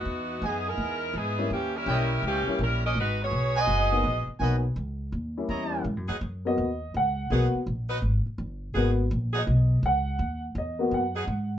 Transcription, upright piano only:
X:1
M:4/4
L:1/8
Q:"Swing" 1/4=166
K:G#m
V:1 name="Upright piano"
z6 z [=G,A,CE] | z2 [=G,A,CE] z2 [G,A,CE] z2 | z4 z [F,A,B,D] z2 | [F,A,B,D] z4 [=G,A,CE]3 |
z3 d3 f2- | f z6 z | z3 d3 f2- | f z d2 f3 z |]
V:2 name="Upright piano"
z8 | z8 | z8 | z8 |
z3 [A,B,F] z4 | [A,B,F] z6 z | [A,B,F] z6 z | z3 [A,B,F] z4 |]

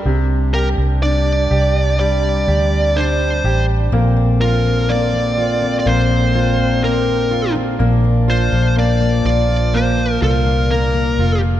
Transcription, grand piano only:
X:1
M:4/4
L:1/8
Q:1/4=62
K:Bb
V:1 name="Grand piano"
C, G D G G, G D G | B, F B, F B, F B, F | B, F B, F B, F B, F |]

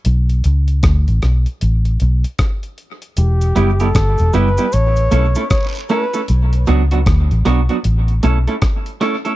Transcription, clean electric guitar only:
X:1
M:4/4
L:1/16
Q:"Swing 16ths" 1/4=77
K:Amix
V:1 name="Clean electric guitar"
z16 | z2 [G,B,EG] [G,B,EG] z2 [G,B,EG] [G,B,EG] z2 [A,CEA] [A,CEA] z2 [A,CEA] [A,CEA] | z2 [F,B,DF] [F,B,DF] z2 [F,B,DF] [F,B,DF] z2 [A,CEA] [A,CEA] z2 [A,CEA] [A,CEA] |]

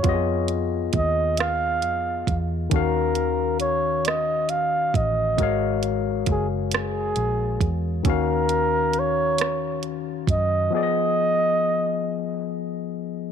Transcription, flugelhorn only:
X:1
M:6/8
L:1/8
Q:3/8=45
K:Ebm
V:1 name="Flugelhorn"
d z e f2 z | B2 d e f e- | e z A A2 z | B2 d2 z e |
e4 z2 |]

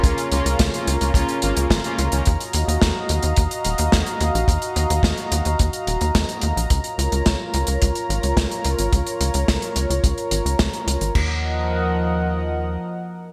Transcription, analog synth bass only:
X:1
M:4/4
L:1/16
Q:1/4=108
K:Ebm
V:1 name="Analog synth bass" clef=bass
D,, z D,, D,, D,, z D,, D,, D,, z A,,, D,, A,,, z D,, D,, | E,, z E,, E,, E,, z E,, E,, E,, z E,,, E,, E,, z E,, B,,, | E,, z E,, E,, E,, z E,, E,, E,, z E,,, E,, E,, z E,, B,,, | D,, z D,, D,, D,, z D,, D,, D,, z A,,, D,, D,, z D,, A,,, |
D,, z D,, D,, D,, z D,, D,, D,, z A,,, D,, D,, z D,, A,,, | E,,12 z4 |]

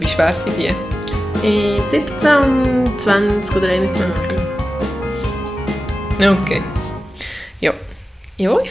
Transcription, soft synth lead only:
X:1
M:4/4
L:1/8
Q:1/4=138
K:Fphr
V:1 name="Soft synth lead"
e c2 c A2 B c- | c2 B2 A3 z | d c2 c3 B2 | A6 z2 |
z8 |]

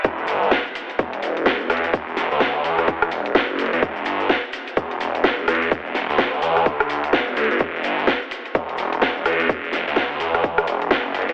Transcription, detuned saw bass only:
X:1
M:4/4
L:1/16
Q:"Swing 16ths" 1/4=127
K:Em
V:1 name="Detuned saw bass" clef=bass
E,,,2 G,,,2 z4 E,,,2 E,,,4 E,,2 | E,,,3 D,,3 E,,4 E,,,3 F,,,2 E,, | E,,,2 G,,,2 z4 E,,,2 E,,,4 E,,2 | E,,,3 D,,3 E,,2 D,,4 E,,,2 D,, G,,, |
E,,,2 G,,,2 z4 E,,,2 E,,,4 E,,2 | E,,,3 D,,3 E,,4 E,,,3 F,,,2 E,, |]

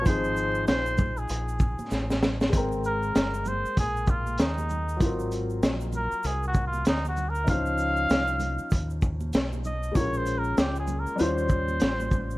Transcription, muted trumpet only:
X:1
M:4/4
L:1/16
Q:"Swing 16ths" 1/4=97
K:Ab
V:1 name="Muted trumpet"
c4 c3 A6- A z2 | z2 B4 c2 A2 F2 E4- | E2 z4 B2 (3A2 _G2 F2 (3E2 G2 B2 | f8- f2 z4 e2 |
(3d2 c2 B2 (3G2 A2 B2 c8 |]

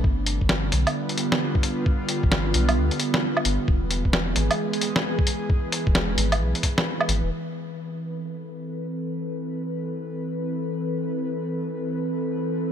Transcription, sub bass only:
X:1
M:4/4
L:1/16
Q:"Swing 16ths" 1/4=132
K:Am
V:1 name="Sub bass" clef=bass
G,,,3 G,,,3 B,,, z8 z | z3 G,,,3 B,,,2 D,, z4 z G,,, z | E,,,3 E,,,3 ^G,,, z8 z | z3 E,,,3 ^G,,,2 B,,, z4 z G,,, E,,, |
z16 | z16 | z16 |]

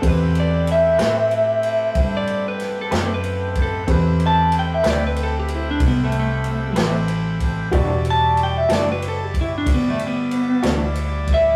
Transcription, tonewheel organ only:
X:1
M:12/8
L:1/8
Q:3/8=62
K:Ador
V:1 name="Tonewheel organ"
[A,CGB]12 | [A,CGB]12 | [G,Ed]12 |]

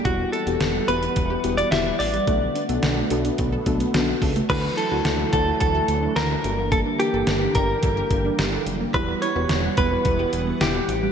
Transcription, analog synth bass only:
X:1
M:4/4
L:1/16
Q:1/4=108
K:D
V:1 name="Analog synth bass" clef=bass
E,,,2 z E,,, E,,,2 E,,,2 E,,,2 E,,,2 E,,,2 A,,,2 | B,,,2 z B,,, B,,,2 B,,,2 B,,,2 B,,,2 B,,,2 C,,2 | D,,2 z D,, D,,2 D,,2 D,,2 D,,2 D,,2 G,,,2- | G,,,2 z G,,, G,,,2 G,,,2 G,,,2 G,,,2 G,,,2 F,,,2 |
E,,,2 z E,,, E,,,2 E,,,2 E,,,2 E,,,2 E,,,2 A,,,2 |]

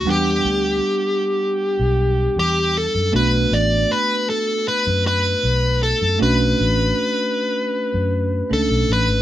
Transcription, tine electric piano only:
X:1
M:4/4
L:1/8
Q:1/4=78
K:Bm
V:1 name="Tine electric piano"
[G,B,Df]8 | [A,B,DF]8 | [A,CDF]6 [A,CDA]2 |]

